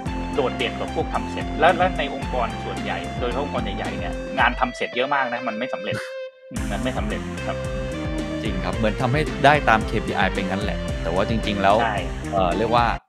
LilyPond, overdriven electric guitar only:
\new Staff \with { instrumentName = "Overdriven electric guitar" } { \clef bass \time 4/4 \key f \major \tempo 4 = 111 <f, c f a c' f'>1 | <f, c f a c' f'>1 | r1 | c4 f8 c4 ees4 c8 |
bes4 c4. g4 f8 | c4 f8 c4 ees4 c8 | }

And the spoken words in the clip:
โดดเด่นกว่าพวกทำเสร็จ แล้วแล้วในองค์กรส่วนใหญ่ โดยเฉพาะองค์กรใหญ่ๆเนี่ยงานทำเสร็จเยอะมากนะ มันไม่สำเร็จอืมมันไม่สำเร็จครับอืม จริงครับ เหมือนทำให้ได้ตาม KPI ไปงั้นแหละ แต่ว่าจริง ๆ แล้วใช่ เอ่อเรียกว่า